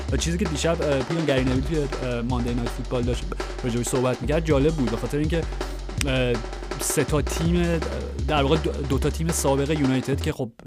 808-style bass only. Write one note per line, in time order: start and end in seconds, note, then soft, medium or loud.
0.09 0.99 C#2 loud
1.37 1.46 G#1 loud
1.47 1.55 B1 loud
1.56 2.47 F#1 loud
2.48 3.02 F#1 medium
3.03 3.94 F#1 loud
4.24 4.49 A1 medium
4.50 5.41 F#1 loud
5.42 5.96 F#1 loud
5.98 6.88 F#1 loud
7.08 7.28 A1 medium
7.27 7.43 B1 medium
7.45 8.36 C#2 loud
8.37 8.91 C#2 loud
8.92 9.83 C#2 loud
10.12 10.30 E2 loud